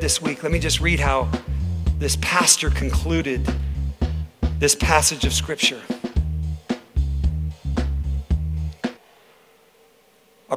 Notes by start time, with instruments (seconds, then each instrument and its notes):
0.26 snare, clap, closed hi-hat
0.52 fingered electric bass A#1, kick, open hi-hat
0.80 fingered electric bass C#2, closed hi-hat
1.06 kick, open hi-hat
1.21 fingered electric bass D#2
1.33 snare, clap, closed hi-hat
1.48 fingered electric bass C#2
1.60 fingered electric bass F2, open hi-hat
1.75 fingered electric bass E2
1.86 fingered electric bass D#2, kick, closed hi-hat
2.13 open hi-hat
2.40 snare, clap, closed hi-hat
2.67 fingered electric bass C#2, kick, open hi-hat
2.94 fingered electric bass D#2, kick, closed hi-hat
3.21 open hi-hat
3.36 fingered electric bass C#2
3.48 fingered electric bass C#2, snare, clap, closed hi-hat
3.75 fingered electric bass C#2, open hi-hat
4.01 fingered electric bass D#2, kick, snare, crash
4.43 fingered electric bass D#2, kick, snare
4.82 fingered electric bass D#2, kick, snare
5.23 fingered electric bass D#2, kick, snare, crash
5.63 snare
5.90 snare
6.04 snare
6.16 fingered electric bass D#2, kick, closed hi-hat
6.43 open hi-hat
6.70 snare, clap, closed hi-hat
6.96 fingered electric bass C#2, kick, open hi-hat
7.24 fingered electric bass D#2, kick, closed hi-hat
7.51 open hi-hat
7.65 fingered electric bass C#2
7.77 fingered electric bass C#2, snare, clap, closed hi-hat
8.04 fingered electric bass C#2, open hi-hat
8.31 fingered electric bass D#2, kick, closed hi-hat
8.57 open hi-hat
8.84 snare, clap, closed hi-hat